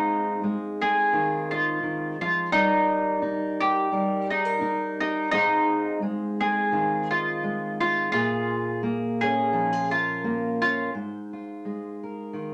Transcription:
Already playing: G#2 G#3 C4 D#4 F4 C5
0.44 G#3
0.82 C4 G#4
1.13 D#3 F4
1.51 F4 D#5
1.83 D#3
2.21 F3 F4
2.52 G3 D#4 G4 A#4
3.22 D#4
3.60 G4
3.92 G3 A#4
4.30 D#4 G#4
4.45 A#4
4.61 D#4
5.00 D#4 G4
5.31 G#2 G#3 C4 D#4 F4 C5
6.02 G#3
6.41 C4 G#4
6.72 D#3 F4
7.11 F4 D#5
7.43 G#3
7.81 C4 F4
8.12 A#2 F4 G#4
8.83 A#3
9.21 C#4 G#4
9.53 F3 D#4
9.73 F4
9.91 F4 A#4
10.24 A#3
10.62 C#4 F4
10.94 G#2 C5
11.33 F4
11.65 G#3
12.03 A#4
12.33 D#3 F4

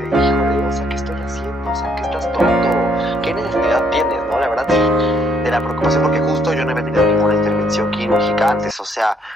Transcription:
Already playing: D#4 G4 A#4 D#5 G5
0.12 C#2 C#3 C#4 F4 G#4 C#5 F5
1.66 F5 A#5
1.85 D#5 G#5
2.03 C#5 G5
2.22 C5 F5
2.38 A#1 A#2 C#4 F4 A#4 C#5 D#5
2.48 F5
3.53 C#4 F4 A#4 C#5 D5
3.63 D#5
3.92 A#5
4.31 F5
4.68 D#2 D#3 C4 D#4 G#4 C5 D#5
5.81 D#2 D#3 C#4 D#4 G4 A#4 C#5
6.95 G#1 G#2 C4 D#4 G#4 C5 D#5
8.09 C4 D#4 G#4 C5 F5

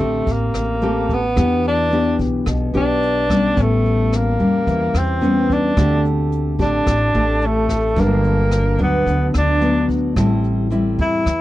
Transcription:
Already playing: D3 A3
0.00 A1 C4 G4
0.27 A1, kick, closed hi-hat
0.32 A#3
0.54 A1, cross-stick, closed hi-hat
0.81 A3 C4 G4, closed hi-hat
1.09 B3, kick, closed hi-hat
1.36 E2 E3 B3 D4 G4, kick, cross-stick, closed hi-hat
1.64 D4, closed hi-hat
1.91 B3 D4 G4, closed hi-hat
2.19 B1, kick, closed hi-hat
2.46 B1 B2, kick, cross-stick, closed hi-hat
2.74 B1 B3 D4 G4, closed hi-hat
3.03 closed hi-hat
3.30 G3 B3 C#4, kick, cross-stick, closed hi-hat
3.57 A1 A2, kick, closed hi-hat
3.61 A3
3.85 closed hi-hat
4.13 A#3, cross-stick, closed hi-hat
4.39 E2 G3 C#4, closed hi-hat
4.67 E2 E3, kick, closed hi-hat
4.94 E2 C4, cross-stick, closed hi-hat
5.21 G3 B3 C#4, closed hi-hat
5.50 D4, kick, closed hi-hat
5.77 D2 D3 A3 C4 G4, kick, cross-stick, closed hi-hat
6.05 closed hi-hat
6.32 closed hi-hat
6.59 A1 A3 C4 D4 G4, kick, closed hi-hat
6.87 A1 A2, kick, cross-stick, closed hi-hat
7.14 A1 A3 C4 G4, closed hi-hat
7.42 closed hi-hat
7.46 A3
7.69 kick, cross-stick, closed hi-hat
7.96 G1 G2 F#3 D4, kick, closed hi-hat
8.00 A#3
8.24 closed hi-hat
8.51 cross-stick, closed hi-hat
8.78 D2 F#3 B3 D4, closed hi-hat
8.82 B3
9.06 D2 D3, kick, closed hi-hat
9.34 D2 D4, cross-stick, closed hi-hat
9.61 F#3 B3 D4, closed hi-hat
9.89 kick, closed hi-hat
10.16 A1 A2 G3 C4 E4, kick, cross-stick, closed hi-hat
10.44 closed hi-hat
10.70 G3 C4 E4, closed hi-hat
10.99 E2 E4, kick, closed hi-hat
11.26 E2 E3, kick, cross-stick, closed hi-hat

